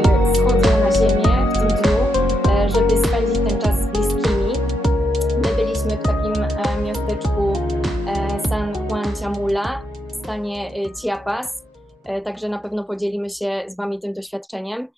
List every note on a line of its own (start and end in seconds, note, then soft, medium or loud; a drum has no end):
0.00 4.80 F#3 medium
0.00 4.81 F#4 medium
0.04 0.76 F#1 loud
0.04 4.80 A#3 medium
0.04 9.61 C#4 medium
0.04 0.61 A#4 loud
0.04 kick loud
0.04 closed hi-hat medium
0.35 closed hi-hat medium
0.49 closed hi-hat soft
0.64 1.20 C#5 loud
0.64 kick loud
0.64 snare loud
0.64 closed hi-hat medium
0.94 1.15 F#1 loud
0.94 closed hi-hat medium
1.09 closed hi-hat medium
1.24 1.45 F#1 loud
1.24 1.86 D#5 loud
1.24 kick loud
1.24 closed hi-hat medium
1.54 1.75 F#1 loud
1.54 closed hi-hat medium
1.70 closed hi-hat medium
1.84 2.05 F#1 loud
1.84 2.16 C#5 loud
1.84 kick loud
1.84 snare loud
1.84 closed hi-hat medium
2.14 2.35 F1 medium
2.14 2.44 C5 loud
2.14 closed hi-hat medium
2.29 closed hi-hat soft
2.44 3.16 F#1 loud
2.44 2.58 C5 loud
2.44 kick loud
2.44 closed hi-hat medium
2.74 3.60 A#4 medium
2.74 closed hi-hat medium
2.89 closed hi-hat soft
3.04 kick loud
3.04 snare loud
3.04 closed hi-hat medium
3.34 3.55 F#1 loud
3.34 closed hi-hat medium
3.49 closed hi-hat medium
3.64 3.85 F#1 loud
3.64 kick loud
3.64 closed hi-hat medium
3.94 4.15 F#1 loud
3.94 4.22 G#4 medium
3.94 closed hi-hat medium
4.10 closed hi-hat medium
4.24 4.45 F#1 loud
4.24 4.80 A#4 medium
4.24 kick loud
4.24 snare loud
4.24 closed hi-hat medium
4.54 4.76 C2 medium
4.54 closed hi-hat medium
4.69 closed hi-hat soft
4.84 5.56 C#2 loud
4.84 9.61 D#3 medium
4.84 12.00 G#3 medium
4.84 14.38 D#4 loud
4.84 5.46 A#4 loud
4.84 kick loud
4.84 closed hi-hat medium
5.15 closed hi-hat medium
5.30 closed hi-hat soft
5.44 6.04 C#5 loud
5.44 kick loud
5.44 snare loud
5.44 closed hi-hat medium
5.74 5.95 C#2 loud
5.74 closed hi-hat medium
5.90 closed hi-hat medium
6.04 6.26 C#2 loud
6.04 6.66 D#5 loud
6.04 kick loud
6.04 closed hi-hat medium
6.35 6.55 C#2 loud
6.35 closed hi-hat medium
6.50 closed hi-hat medium
6.64 6.86 C#2 loud
6.64 6.96 C5 loud
6.64 kick loud
6.64 snare loud
6.64 closed hi-hat medium
6.94 7.16 C2 medium
6.94 7.24 A#4 medium
6.94 closed hi-hat medium
7.09 closed hi-hat soft
7.24 7.96 C#2 loud
7.24 7.38 G#4 loud
7.24 kick loud
7.24 closed hi-hat medium
7.54 8.40 F4 medium
7.54 closed hi-hat medium
7.70 closed hi-hat soft
7.84 kick loud
7.84 snare loud
7.84 closed hi-hat medium
8.15 8.35 C#2 loud
8.15 closed hi-hat medium
8.29 closed hi-hat medium
8.44 8.65 C#2 loud
8.44 kick loud
8.44 closed hi-hat medium
8.74 8.95 C#2 loud
8.74 9.06 F#4 medium
8.74 closed hi-hat medium
8.90 closed hi-hat medium
9.04 9.36 C#2 loud
9.04 9.64 G#4 medium
9.04 kick loud
9.04 snare loud
9.04 closed hi-hat medium
9.34 9.55 A#1 medium
9.34 closed hi-hat medium
9.49 closed hi-hat soft
9.64 10.36 C2 loud
9.64 14.38 C3 medium
9.64 14.38 D#3 medium
9.64 10.26 G#4 loud
9.64 kick loud
9.64 closed hi-hat medium
9.95 closed hi-hat medium
10.10 closed hi-hat soft
10.24 10.86 C5 loud
10.24 kick loud
10.24 snare loud
10.24 closed hi-hat medium
10.54 10.75 C2 medium
10.54 closed hi-hat medium
10.69 closed hi-hat medium
10.84 11.05 C2 loud
10.84 11.16 D#5 loud
10.84 kick loud
10.84 closed hi-hat medium
11.14 11.35 C2 loud
11.14 11.46 C#5 loud
11.14 closed hi-hat medium
11.30 closed hi-hat medium
11.44 11.65 C2 loud
11.44 11.76 C5 loud
11.44 kick loud
11.44 snare loud
11.44 closed hi-hat medium
11.74 11.95 A#1 medium
11.74 12.06 A#4 medium
11.74 closed hi-hat medium
11.89 closed hi-hat soft
12.04 12.76 C2 loud
12.04 14.38 F#3 medium
12.04 12.36 C5 loud
12.04 kick loud
12.04 closed hi-hat medium
12.35 13.25 D#5 loud
12.35 closed hi-hat medium
12.49 closed hi-hat soft
12.64 kick loud
12.64 snare loud
12.64 closed hi-hat medium
12.94 13.15 C2 medium
12.94 closed hi-hat medium
13.09 closed hi-hat medium
13.24 13.45 C2 loud
13.24 kick loud
13.24 closed hi-hat medium
13.54 13.75 C2 loud
13.54 closed hi-hat medium
13.70 closed hi-hat medium
13.84 14.05 C2 loud
13.84 kick loud
13.84 snare loud
13.84 closed hi-hat medium
14.14 14.35 A#1 medium
14.14 closed hi-hat medium
14.29 closed hi-hat soft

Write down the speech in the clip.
schodzą na ziemię w tym dniu, e, żeby spędzić ten czas z bliskimi. My byliśmy w takim miasteczku San Juan Chamula w stanie Chiapas, E, także na pewno podzielimy się z Wami tym doświadczeniem.